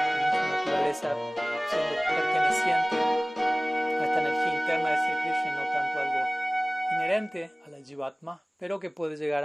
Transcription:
0.00 0.22 D#3 medium
0.00 0.30 G#4 medium
0.00 0.61 F#5 loud
0.31 0.49 F#3 medium
0.31 0.49 A#3 medium
0.31 0.49 D#4 medium
0.31 0.68 F#4 loud
0.31 0.50 F#4 soft
0.31 0.50 A#4 medium
0.66 0.84 F#3 medium
0.66 0.84 A#3 medium
0.66 0.84 D#4 medium
0.66 0.86 F4 medium
0.66 0.84 F#4 medium
0.66 0.85 A#4 medium
0.85 1.00 D#4 medium
1.01 1.29 A#2 medium
1.01 1.38 A#4 medium
1.36 1.55 A#3 medium
1.36 1.55 D4 soft
1.36 1.55 F4 medium
1.36 2.10 G#4 medium
1.36 1.55 G#4 medium
1.36 1.56 F5 medium
1.54 1.73 D5 medium
1.70 1.91 A#3 medium
1.70 1.91 D4 medium
1.70 1.91 F4 medium
1.70 1.91 G#4 medium
1.70 2.00 D#5 medium
1.97 2.09 F5 medium
2.06 2.39 D#3 medium
2.06 2.86 F#5 loud
2.11 2.51 F#4 medium
2.49 2.70 A#3 medium
2.49 2.70 D#4 medium
2.49 2.70 F#4 medium
2.49 3.37 A#4 loud
2.49 2.70 A#4 medium
2.91 3.14 A#3 medium
2.91 3.14 D#4 medium
2.91 3.14 F#4 medium
2.91 3.14 A#4 medium
3.36 7.67 A#3 medium
3.36 7.69 D#4 medium
3.36 7.70 F#4 medium
3.36 7.08 A#4 medium
3.36 7.71 A#4 medium
3.36 7.09 F#5 medium

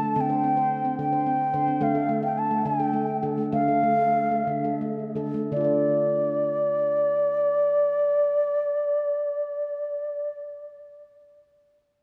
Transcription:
0.00 0.11 D3 medium
0.00 0.16 A3 medium
0.00 0.16 A5 loud
0.16 0.84 D3 medium
0.16 0.30 C4 medium
0.16 0.21 A5 loud
0.20 0.99 G5 loud
0.30 0.44 C5 medium
0.44 0.57 C4 medium
0.57 0.85 C5 medium
0.85 1.13 C4 medium
0.99 1.44 D3 medium
0.99 1.84 G5 loud
1.13 1.26 C5 medium
1.26 1.54 C4 medium
1.54 1.76 D3 medium
1.54 1.68 C5 medium
1.68 1.82 C4 medium
1.81 2.50 D3 medium
1.81 1.95 A3 medium
1.81 2.24 F5 loud
1.95 2.09 A4 medium
2.09 2.23 A3 medium
2.23 2.51 A4 medium
2.23 2.40 G5 medium
2.38 2.68 A5 medium
2.51 2.80 A3 medium
2.65 3.13 D3 medium
2.65 3.25 G5 medium
2.80 2.94 A4 medium
2.93 3.23 A3 medium
3.23 3.48 D3 medium
3.23 3.38 A4 medium
3.38 3.51 A3 medium
3.52 4.30 D3 medium
3.52 3.68 A3 medium
3.52 4.77 F5 loud
3.68 3.84 A4 medium
3.83 3.99 A3 medium
3.99 4.31 A4 medium
4.31 4.64 A3 medium
4.47 5.03 D3 medium
4.65 4.81 A4 medium
4.81 5.16 A3 medium
5.16 5.45 D3 medium
5.16 5.34 A4 medium
5.34 5.52 A3 medium
5.52 10.40 D3 medium
5.52 10.40 D4 medium
5.52 10.40 D5 medium
5.57 10.44 F4 medium
5.61 10.49 A4 medium
5.61 10.52 D5 medium

